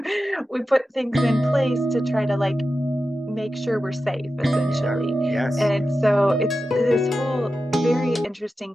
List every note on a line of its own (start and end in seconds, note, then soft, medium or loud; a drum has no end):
1.14 4.40 C#3 medium
1.14 4.40 B3 medium
1.14 4.41 E4 medium
1.14 4.41 D#5 medium
4.43 7.69 C#3 medium
4.43 7.69 B3 medium
4.43 7.70 E4 medium
4.43 4.52 D5 medium
4.53 7.74 D#5 medium
6.30 6.50 D#5 medium
6.50 6.70 C#5 medium
6.71 6.90 B4 medium
6.91 7.12 F#4 medium
7.12 7.70 G#4 medium
7.73 8.25 E3 medium
7.73 8.25 B3 medium
7.73 8.25 D#4 medium
7.73 8.25 G#4 medium
7.73 closed hi-hat medium
8.15 closed hi-hat medium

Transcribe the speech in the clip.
we put things in place to try to like make sure we're safe essentially yeah. yes and so it's this whole very interesting